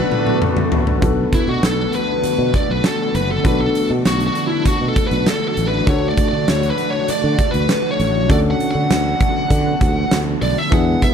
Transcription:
Already playing: D3 A3 B3 D4 F#4 A4 B4
0.12 mid tom
0.27 mid tom
0.42 mid tom
0.57 mid tom
0.72 floor tom
0.87 floor tom
1.01 B1 D3 A3 B3 D4 F#4 A4, kick, closed hi-hat
1.33 E4, kick, closed hi-hat
1.47 B2 F#4
1.63 B1 A4, snare, closed hi-hat
1.93 B4, closed hi-hat
2.24 muted fretless electric bass stroke, closed hi-hat
2.38 B2
2.54 D5, kick, closed hi-hat
2.69 B1 B4
2.84 A4, snare, closed hi-hat
3.14 F#1 B4, closed hi-hat
3.31 A4
3.44 B1 B3 D4 F#4 A4 B4, kick, closed hi-hat
3.61 A4
3.75 closed hi-hat
3.90 B2
4.05 B1 F#4, snare, closed hi-hat
4.20 closed hi-hat
4.27 F#4
4.35 closed hi-hat
4.47 E4
4.66 F#4, muted fretless electric bass stroke, kick, closed hi-hat
4.81 B2
4.88 A4
4.96 kick, closed hi-hat
5.07 B1 B4, closed hi-hat
5.26 A4, snare, closed hi-hat
5.48 A4
5.57 A1, closed hi-hat
5.68 B4
5.86 D2 D3 A3 D4 F#4 A4 C#5, kick, closed hi-hat
6.09 D5
6.17 kick, closed hi-hat
6.29 D3 D5
6.48 D2 C#5, snare, closed hi-hat
6.63 closed hi-hat
6.70 B4
6.78 closed hi-hat
6.90 C#5
7.08 D5, muted fretless electric bass stroke, closed hi-hat
7.24 D3
7.39 kick, closed hi-hat
7.51 D2 B4, closed hi-hat
7.69 snare, closed hi-hat
7.91 C#5
7.99 A1, closed hi-hat
8.29 D2 B3 C#4 D4 F#4 A4 D5, kick, closed hi-hat
8.51 F#5
8.60 closed hi-hat
8.71 D3 F#5
8.90 D2, snare, closed hi-hat
9.20 kick, closed hi-hat
9.50 D3, kick, closed hi-hat
9.81 D2, kick, closed hi-hat
10.11 D2, snare, closed hi-hat
10.42 B1 D5, open hi-hat
10.58 E5
10.71 E2 G#3 B3 D4 E4 G#4 F#5, kick, closed hi-hat
11.02 E5, kick, closed hi-hat

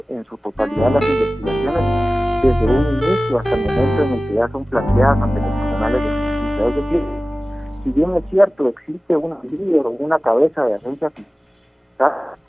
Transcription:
0.59 C#4
0.68 D4
0.76 G1 C3 F3 A#3 E4 G4
1.01 A4
1.42 E3 A3 D4 G4 A#4
1.67 F4
1.75 G1 D3 G3 C4 F4 A4
2.43 F1
2.64 D3 G3 C4 D4 F4 A4
2.76 A#1
3.01 A4
3.45 G4
3.54 F2
3.65 D2 G4
3.77 G1 F3 A#3 E4 A4 C5
4.74 D3 G3 C4 F4 A4
4.83 G2 G3
4.88 G1 A#3 D4 F4
4.96 A3
5.27 C5
5.34 E5
5.43 G5
5.52 A#5
5.62 D6
5.73 F6
5.84 A6
5.97 C7

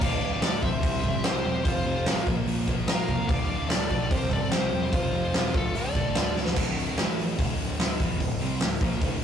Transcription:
0.01 D1 D2 A2 D3 D5 F5, kick, crash
0.21 D1 D2 A2 D3
0.42 D1 D2 A2 D3 A4 D5, snare, open hi-hat
0.62 D1 D2 A2 D3 C5 E5, kick
0.83 C2 C3 G3 C4, kick, open hi-hat
0.93 snare
1.04 G1 C3 G3 C4, kick
1.24 C2 C3 G3 C4 G4 C5, snare, open hi-hat
1.44 E1 C3 G3 C4
1.65 F1 F2 C3 F3 F4 C5, kick, open hi-hat
1.85 F1 F2 C3 F3
2.05 A1 F2 C3 F3, snare, open hi-hat
2.26 A#1 A#2 F3 A#3, kick
2.46 A#1 A#2 F3 A#3, open hi-hat
2.68 A#2 F3 A#3, kick
2.87 A#1 A#2 F3 A#3 A#4 F5, snare, open hi-hat
3.08 C2 A#2 F3 A#3, kick
3.29 D1 D2 A2 D3 D5 F5, kick, open hi-hat
3.49 D1 D2 A2 D3
3.68 D1 D2 A2 D3 A4 D5, snare, open hi-hat
3.90 B1 D2 A2 D3 A4 D5, kick
4.10 C2 C3 G3 C4 G4 C5, kick, open hi-hat
4.21 snare
4.30 G1 C3 G3 C4 A4 D5, kick
4.51 C2 C3 G3 C4 G4 C5, snare, open hi-hat
4.72 E1 C3 G3 C4
4.92 F1 F2 C3 F3 F4 C5, kick, open hi-hat
5.12 F1 F2 C3 F3
5.33 E1 F2 C3 F3, snare, open hi-hat
5.53 D1 D2 A2 D3 F4 A4, kick
5.73 D1 D2 A2 D3 A4, open hi-hat
5.77 D5
5.95 D2 A2 D3, kick
6.15 D1 D2 A2 D3, snare, open hi-hat
6.35 D1 D2 A2 D3, snare
6.46 snare
6.56 D1 D2 A2 D3, kick, crash
6.78 open hi-hat
6.96 A1 A2 E3 A3, snare, open hi-hat
7.09 snare
7.19 open hi-hat
7.37 D1 D2 A2 D3, kick, open hi-hat
7.59 open hi-hat
7.80 snare, open hi-hat
7.98 E1 E2 B2 E3, kick, open hi-hat
8.19 D1 D2 A2, kick, open hi-hat
8.39 C2 C3 G3 C4, open hi-hat
8.59 D1 D2 A2, snare, open hi-hat
8.81 A#1 A#2 F3 A#3, kick, open hi-hat
8.91 snare
9.01 D1 D2 A2 D3, kick, open hi-hat

